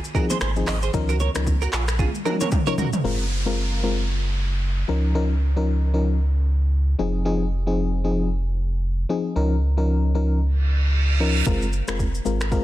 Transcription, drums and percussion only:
0.04 shaker
0.15 kick, shaker
0.30 low bongo, shaker
0.41 finger snap, cross-stick, high bongo, shaker
0.56 shaker
0.67 finger snap, cross-stick, clap, open hi-hat, low conga, shaker
0.82 shaker
0.94 kick, low conga, shaker
1.09 shaker
1.20 high bongo, low bongo, shaker
1.35 finger snap, cross-stick, low bongo, shaker
1.47 kick, high bongo, low bongo, shaker
1.62 shaker
1.73 finger snap, cross-stick, clap, shaker
1.88 finger snap, cross-stick, shaker
1.99 kick, high tom, low conga, shaker
2.15 shaker
2.25 mid tom, shaker
2.41 mid tom, low bongo, shaker
2.51 kick, mid tom, high bongo, shaker
2.67 shaker
2.78 floor tom, low conga, shaker
2.93 floor tom, shaker
11.47 kick, shaker
11.62 shaker
11.73 shaker
11.88 finger snap, cross-stick, shaker
11.99 kick, shaker
12.15 shaker
12.25 shaker
12.41 finger snap, cross-stick, shaker
12.52 kick, shaker

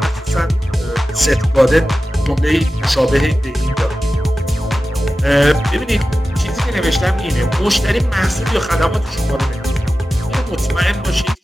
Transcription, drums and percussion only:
0.03 kick, cross-stick, clap, closed hi-hat
0.15 clap, closed hi-hat
0.27 open hi-hat
0.39 kick, closed hi-hat
0.50 kick, closed hi-hat
0.62 closed hi-hat, mid tom
0.74 kick, cross-stick, open hi-hat
0.97 finger snap, kick, clap, closed hi-hat
1.09 cross-stick, closed hi-hat
1.20 open hi-hat
1.32 finger snap, closed hi-hat, mid tom
1.44 kick, cross-stick, closed hi-hat
1.56 clap, closed hi-hat
1.67 open hi-hat
1.79 cross-stick, closed hi-hat
1.91 kick, clap, closed hi-hat
2.03 closed hi-hat
2.14 cross-stick, mid tom, open hi-hat
2.26 finger snap, kick, closed hi-hat, mid tom
2.38 kick, closed hi-hat
2.50 cross-stick, closed hi-hat, mid tom
2.61 kick, open hi-hat
2.84 finger snap, kick, cross-stick, clap, closed hi-hat
2.97 closed hi-hat
3.08 open hi-hat
3.20 finger snap, cross-stick, mid tom
3.31 kick, closed hi-hat
3.43 closed hi-hat
3.55 cross-stick, open hi-hat
3.67 closed hi-hat
3.78 kick, clap, closed hi-hat
3.90 cross-stick, clap, closed hi-hat
4.02 open hi-hat
4.14 kick, closed hi-hat
4.25 kick, closed hi-hat, shaker
4.37 cross-stick, closed hi-hat, mid tom, shaker
4.48 kick, open hi-hat, shaker
4.61 shaker
4.72 finger snap, kick, cross-stick, clap, closed hi-hat, shaker
4.84 closed hi-hat, shaker
4.95 open hi-hat, shaker
5.08 finger snap, cross-stick, mid tom, shaker
5.19 kick, closed hi-hat, shaker
5.31 closed hi-hat, shaker
5.42 cross-stick, open hi-hat, shaker
5.54 closed hi-hat, shaker
5.66 kick, clap, closed hi-hat, shaker
5.78 cross-stick, closed hi-hat, shaker
5.89 mid tom, open hi-hat, shaker
6.01 finger snap, kick, mid tom, shaker
6.13 kick, cross-stick, closed hi-hat, shaker
6.24 closed hi-hat, mid tom, shaker
6.36 kick, open hi-hat, shaker
6.48 cross-stick, shaker
6.60 finger snap, kick, clap, closed hi-hat, shaker
6.72 closed hi-hat, shaker
6.83 cross-stick, open hi-hat, shaker
6.95 finger snap, mid tom, shaker
7.06 kick, closed hi-hat, shaker
7.19 cross-stick, closed hi-hat, shaker
7.30 open hi-hat, shaker
7.42 closed hi-hat, shaker
7.53 kick, cross-stick, clap, closed hi-hat, shaker
7.65 clap, closed hi-hat, shaker
7.77 open hi-hat, shaker
7.89 kick, closed hi-hat, shaker
8.00 kick, closed hi-hat, shaker
8.12 closed hi-hat, mid tom, shaker
8.23 kick, cross-stick, open hi-hat, shaker
8.36 shaker
8.47 finger snap, kick, clap, closed hi-hat, shaker
8.59 cross-stick, closed hi-hat, shaker
8.71 open hi-hat, shaker
8.82 finger snap, closed hi-hat, mid tom, shaker
8.94 kick, cross-stick, closed hi-hat, shaker
9.06 clap, closed hi-hat, shaker
9.17 open hi-hat, shaker
9.29 cross-stick, closed hi-hat, shaker
9.40 kick, clap, closed hi-hat, shaker
9.53 closed hi-hat, shaker
9.64 cross-stick, mid tom, open hi-hat, shaker
9.76 finger snap, kick, closed hi-hat, mid tom, shaker
9.87 kick, closed hi-hat, shaker
10.00 cross-stick, closed hi-hat, mid tom, shaker
10.11 kick, open hi-hat, shaker
10.23 closed hi-hat, shaker
10.34 finger snap, kick, cross-stick, clap, closed hi-hat, shaker
10.47 closed hi-hat, shaker
10.58 open hi-hat, shaker
10.70 finger snap, cross-stick, closed hi-hat, mid tom, shaker
10.81 kick, closed hi-hat, shaker
10.93 closed hi-hat, shaker
11.05 cross-stick, open hi-hat, shaker
11.17 closed hi-hat, shaker
11.28 kick, clap, closed hi-hat, shaker

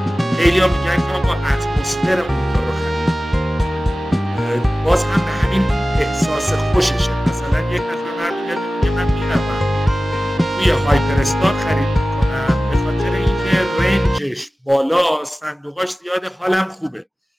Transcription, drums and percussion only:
0.06 snare
0.19 snare
0.32 snare
0.45 kick, crash
0.71 kick, snare, closed hi-hat
0.98 snare, closed hi-hat
1.24 kick, closed hi-hat
1.50 kick, closed hi-hat
1.76 kick, closed hi-hat
2.03 snare, closed hi-hat
2.30 open hi-hat
2.55 kick, closed hi-hat
2.81 snare, closed hi-hat
3.07 snare, closed hi-hat
3.33 kick, closed hi-hat
3.60 kick, closed hi-hat
3.86 kick, closed hi-hat
4.12 snare, closed hi-hat
4.39 open hi-hat
4.64 kick, closed hi-hat
4.91 kick, closed hi-hat
5.16 snare, closed hi-hat
5.43 kick, closed hi-hat
5.69 kick, closed hi-hat
5.95 kick, closed hi-hat
6.22 snare, closed hi-hat
6.48 open hi-hat
6.73 kick, closed hi-hat
7.00 kick, closed hi-hat
7.26 snare, closed hi-hat
7.52 kick, closed hi-hat
8.83 kick, crash
9.09 kick, ride
9.35 snare, ride
9.61 ride
9.87 kick, ride
10.14 ride
10.39 snare, ride
10.65 kick, ride
10.91 kick, ride
11.17 kick, snare, ride
11.44 snare, ride
11.70 ride
11.96 kick, ride
12.22 kick, ride
12.49 snare, ride
12.75 kick, ride
13.01 ride
13.27 kick, snare, ride
13.53 snare, ride
13.79 ride
14.05 kick, ride

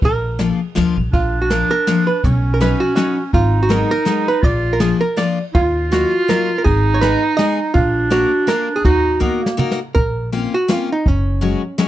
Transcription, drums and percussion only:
0.02 kick, ride
0.39 snare, ride
0.76 snare, ride
1.13 kick, ride
1.50 snare, ride
1.87 snare, ride
2.24 kick, ride
2.61 snare, ride
2.97 snare, ride
3.33 kick, ride
3.70 snare, ride
4.06 snare, ride
4.43 kick, ride
4.80 snare, ride
5.17 snare, ride
5.55 kick, ride
5.92 snare, ride
6.30 snare, ride
6.65 kick, ride
7.02 snare, ride
7.39 snare, ride
7.75 kick, ride
8.11 snare, ride
8.48 snare, ride
8.84 kick, ride
9.21 kick
9.46 snare
9.59 mid tom
9.71 snare
9.96 kick, closed hi-hat
10.33 closed hi-hat
10.69 snare, closed hi-hat
11.05 kick, closed hi-hat
11.43 closed hi-hat
11.78 snare, closed hi-hat

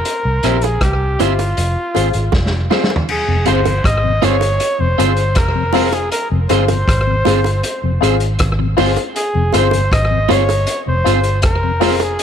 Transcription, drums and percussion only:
0.05 closed hi-hat
0.43 cross-stick, closed hi-hat
0.61 closed hi-hat, high bongo
0.81 kick, cross-stick, closed hi-hat
1.20 closed hi-hat, low bongo
1.39 closed hi-hat, high bongo
1.57 closed hi-hat
1.95 closed hi-hat, high bongo
2.13 closed hi-hat
2.32 kick, snare, high bongo
2.46 snare
2.71 snare, low bongo
2.84 snare
2.90 high bongo
2.96 floor tom
3.09 crash
3.46 closed hi-hat, high bongo
3.65 closed hi-hat, high bongo
3.84 kick, cross-stick, closed hi-hat
4.22 closed hi-hat, low bongo
4.41 closed hi-hat, high bongo
4.60 closed hi-hat
4.99 closed hi-hat
5.17 closed hi-hat
5.35 kick, cross-stick, closed hi-hat
5.73 open hi-hat, low bongo
5.93 closed hi-hat, high bongo
6.12 closed hi-hat
6.49 cross-stick, closed hi-hat, high bongo
6.68 closed hi-hat, high bongo
6.88 kick, cross-stick, closed hi-hat
7.25 closed hi-hat, low bongo
7.44 closed hi-hat, high bongo
7.63 closed hi-hat
8.03 closed hi-hat
8.20 closed hi-hat
8.39 kick, cross-stick, closed hi-hat
8.78 open hi-hat, low bongo
8.96 closed hi-hat, high bongo
9.16 closed hi-hat
9.53 closed hi-hat, high bongo
9.71 closed hi-hat, high bongo
9.92 kick, cross-stick, closed hi-hat
10.29 closed hi-hat, low bongo
10.49 closed hi-hat, high bongo
10.67 closed hi-hat
11.06 closed hi-hat
11.23 closed hi-hat
11.42 kick, cross-stick, closed hi-hat
11.81 open hi-hat, low bongo
12.00 closed hi-hat, high bongo
12.19 closed hi-hat

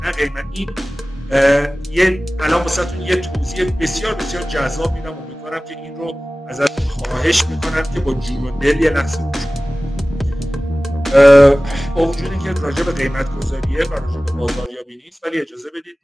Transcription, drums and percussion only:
0.13 closed hi-hat
0.25 closed hi-hat
0.56 closed hi-hat
0.68 cross-stick
0.78 snare
0.99 cross-stick, closed hi-hat
1.42 closed hi-hat
1.85 closed hi-hat
1.97 closed hi-hat
2.27 closed hi-hat
2.40 cross-stick
2.49 snare
2.70 cross-stick, closed hi-hat
2.82 snare
3.13 cross-stick, closed hi-hat
3.35 kick
3.56 closed hi-hat
3.68 kick, closed hi-hat
3.99 closed hi-hat
4.11 cross-stick
4.20 snare
4.42 cross-stick, closed hi-hat
4.85 kick, closed hi-hat
6.78 kick
6.90 cross-stick
6.99 closed hi-hat
7.11 cross-stick, closed hi-hat
7.42 cross-stick, closed hi-hat
7.63 snare, clap
7.85 closed hi-hat
7.97 kick
8.28 closed hi-hat
8.61 cross-stick
8.70 closed hi-hat
8.82 cross-stick, closed hi-hat
9.13 cross-stick, closed hi-hat
9.35 snare, clap
9.56 closed hi-hat
9.99 kick, closed hi-hat
10.20 kick
10.32 cross-stick
10.42 closed hi-hat
10.54 cross-stick, closed hi-hat
10.85 cross-stick, closed hi-hat
11.06 snare, clap
11.28 closed hi-hat
11.40 kick
11.70 closed hi-hat
12.04 cross-stick
12.13 closed hi-hat
12.25 cross-stick, closed hi-hat
12.56 cross-stick, closed hi-hat
12.78 snare, clap
12.99 closed hi-hat
13.42 kick, closed hi-hat
13.63 kick
13.75 cross-stick
13.85 closed hi-hat
13.97 cross-stick, closed hi-hat
14.28 cross-stick, closed hi-hat
14.49 snare, clap

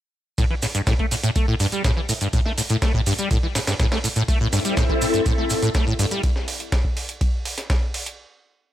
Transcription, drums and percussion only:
0.38 kick, closed hi-hat, ride, maracas
0.62 snare, open hi-hat, ride, maracas
0.75 closed hi-hat, maracas
0.87 kick, snare, closed hi-hat, ride, maracas
0.99 kick, ride
1.11 open hi-hat, ride, maracas
1.23 closed hi-hat, maracas
1.36 kick, closed hi-hat, ride, maracas
1.60 open hi-hat, ride, maracas
1.72 closed hi-hat, maracas
1.84 kick, snare, closed hi-hat, ride, maracas
2.09 open hi-hat, ride, maracas
2.21 closed hi-hat, maracas
2.33 kick, closed hi-hat, ride, maracas
2.45 snare
2.58 open hi-hat, ride, maracas
2.69 closed hi-hat, maracas
2.82 kick, snare, closed hi-hat, ride, maracas
2.94 kick
3.06 open hi-hat, ride, maracas
3.18 closed hi-hat, maracas
3.31 kick, closed hi-hat, ride, maracas
3.55 snare, open hi-hat, ride, maracas
3.67 snare, closed hi-hat, ride, maracas
3.79 kick, snare, closed hi-hat, ride, maracas
3.92 snare, ride
4.04 open hi-hat, ride, maracas
4.16 closed hi-hat, maracas
4.28 kick, closed hi-hat, ride, maracas
4.53 snare, open hi-hat, ride, maracas
4.65 closed hi-hat, maracas
4.77 kick, snare, closed hi-hat, ride, maracas
4.89 kick, ride
5.02 open hi-hat, ride, maracas
5.14 closed hi-hat, maracas
5.26 kick, closed hi-hat, ride, maracas
5.50 open hi-hat, ride, maracas
5.62 closed hi-hat, maracas
5.74 kick, snare, closed hi-hat, ride, maracas
5.99 open hi-hat, ride, maracas
6.11 closed hi-hat, maracas
6.23 kick, closed hi-hat, ride
6.36 snare
6.48 open hi-hat, ride
6.60 closed hi-hat
6.72 kick, snare, closed hi-hat, ride
6.84 kick
6.97 open hi-hat, ride
7.09 closed hi-hat
7.21 kick, closed hi-hat, ride
7.45 open hi-hat, ride
7.58 snare, closed hi-hat
7.70 kick, snare, closed hi-hat, ride
7.94 open hi-hat, ride
8.06 closed hi-hat

